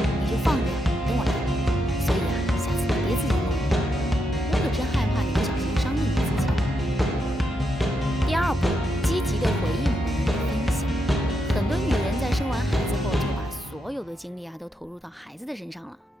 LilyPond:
<<
  \new Staff \with { instrumentName = "Clean electric guitar" } { \time 4/4 \key des \major \tempo 4 = 146 aes8 c'8 aes8 c'8 f'8 aes8 c'8 f'8 | f8 des'8 bes8 des'8 f'8 bes8 des'8 f'8 | ees8 des'8 bes8 des'8 ges'8 bes8 des'8 ges'8 | ees8 c'8 aes8 c'8 ges'8 aes8 c'8 ges'8 |
aes8 c'8 aes8 c'8 f'8 aes8 c'8 f'8 | f8 des'8 bes8 des'8 f'8 bes8 des'8 f'8 | bes8 des'8 bes8 des'8 ges'8 bes8 des'8 ges'8 | ees8 c'8 aes8 c'8 ges'8 aes8 c'8 ges'8 |
<aes c' f'>8 r2. r8 | }
  \new Staff \with { instrumentName = "Steel-string acoustic guitar" } { \time 4/4 \key des \major <des f aes c' f'>8 <aes c' f'>8 <des f aes c' f'>8 <aes c' f'>8 <f aes c' f'>8 <aes c' f'>8 <des f aes c' f'>8 <aes c' f'>8 | <ges bes des' f'>8 <bes des' f'>8 <ges bes des' f'>8 <bes des' f'>8 <ges bes des' f'>8 <bes des' f'>8 <ges bes des' f'>8 <bes des' f'>8 | <ees bes des' ges'>8 <bes des' ges'>8 <ees bes des' ges'>8 <bes des' ges'>8 <ees bes des' ges'>8 <bes des' ges'>8 <ees bes des' ges'>8 <bes des' ges'>8 | <aes, ees ges aes c' aes'>8 <ges aes c' aes'>8 <aes, ees ges aes c' aes'>8 <ges aes c' aes'>8 <ges aes c' aes'>8 <ges aes c' aes'>8 <aes, ees ges aes c' aes'>8 <ges aes c' aes'>8 |
<des aes c' f' aes'>8 <c' f' aes'>8 <des aes c' f' aes'>8 <c' f' aes'>8 <aes c' f' aes'>8 <c' f' aes'>8 <des aes c' f' aes'>8 <c' f' aes'>8 | <ges des' f' bes'>8 <des' f' bes'>8 <ges des' f' bes'>8 <des' f' bes'>8 <ges des' f' bes'>8 <des' f' bes'>8 <ges des' f' bes'>8 <des' f' bes'>8 | <ees ges des' ees' bes'>8 <des' ees' bes'>8 <ees ges des' ees' bes'>8 <des' ees' bes'>8 <ges des' ees' bes'>8 <des' ees' bes'>8 <ees ges des' ees' bes'>8 <des' ees' bes'>8 | <aes, ees ges aes c' aes'>8 <ges aes c' aes'>8 <aes, ees ges aes c' aes'>8 <ges aes c' aes'>8 <ges aes c' aes'>8 <ges aes c' aes'>8 <aes, ees ges aes c' aes'>8 <ges aes c' aes'>8 |
<des f aes c' aes'>8 r2. r8 | }
  \new Staff \with { instrumentName = "Picked electric bass" } { \clef bass \time 4/4 \key des \major des,8. c,4.~ c,16 des,8 c,8 des,8 | ges,,8. f,,4.~ f,,16 ges,,8 aes,,8 des,8 | ees,8. des,4.~ des,16 ees,8 des,8 ees,8 | aes,,8. ges,,4.~ ges,,16 aes,,8 bes,,8 c,8 |
des,8. c,4.~ c,16 des,8 c,8 des,8 | ges,,8. f,,4.~ f,,16 ges,,8 aes,,8 des,8 | ees,8. des,4.~ des,16 ees,8 des,8 ees,8 | aes,,8. ges,,4.~ ges,,16 aes,,8 bes,,8 c,8 |
des,8 r2. r8 | }
  \new DrumStaff \with { instrumentName = "Drums" } \drummode { \time 4/4 <hh bd>8 hho8 <hh bd sn>8 hho8 <hh bd>8 hho8 <hh bd sn>8 hho8 | <hh bd>8 hho8 <hh bd sn>8 hho8 <hh bd>8 hho8 <hh bd sn>8 hho8 | <hh bd>8 hho8 <hh bd sn>8 hho8 <hh bd>8 hho8 <hh bd sn>8 hho8 | <hh bd>8 hho8 <hh bd sn>8 hho8 <hh bd>8 hho8 <bd sn>16 tommh16 toml16 tomfh16 |
<hh bd>8 hho8 <hh bd sn>8 hho8 <hh bd>8 hho8 <hh bd sn>8 hho8 | <hh bd>8 hho8 <hh bd sn>8 hho8 <hh bd>8 hho8 <hh bd sn>8 hho8 | <hh bd>8 hho8 <hh bd sn>8 hho8 <hh bd>8 hho8 <hh bd sn>8 hho8 | <hh bd>8 hho8 <hh bd sn>8 hho8 <hh bd>8 hho8 <hh bd sn>8 hho8 |
<bd sn>4 r4 r4 r4 | }
>>